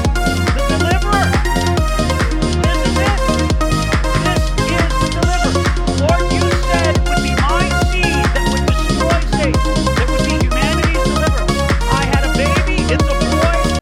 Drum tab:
CC |--------------------------------|--------------------------------|--------------------------------|x-------------------------------|
HH |x-x-o-x-x-x-o-x-x-x-o-x-x-x-oxx-|x-x-o-x-x-x-o-x-x-x-o-x-x-x-oxx-|x-x-o-x-x-x-o-x-x-x-o-x-x-x-oxx-|x-x-o-x-x-x-o-x-x-x-o-x-x-x-oxx-|
CP |--------x---------------x-------|--------x---------------x-------|--------x---x-----------x-------|--------x---------------x-------|
BD |o-------o-------o-------o-------|o-------o-------o-------o-------|o-------o-------o-------o-------|o-------o-------o-------o-------|

CC |--------------------------------|--------------------------------|--------------------------------|--------------------------------|
HH |x-x-o-x-x-x-o-x-x-x-o-x-x-x-oxx-|x-x-o-x-x-x-o-x-x-x-o-x-x-x-oxx-|x-x-o-x-x-x-o-x-x-x-o-x-x-x-oxx-|x-x-o-x-x-x-o-x-x-x-o-x-x-x-oxx-|
CP |--------x---------------x-------|--------x---------------x-------|--------x---------------x-------|--------x---------------x-------|
BD |o-------o-------o-------o-------|o-------o-------o-------o-------|o-------o-------o-------o-------|o-------o-------o-------o-------|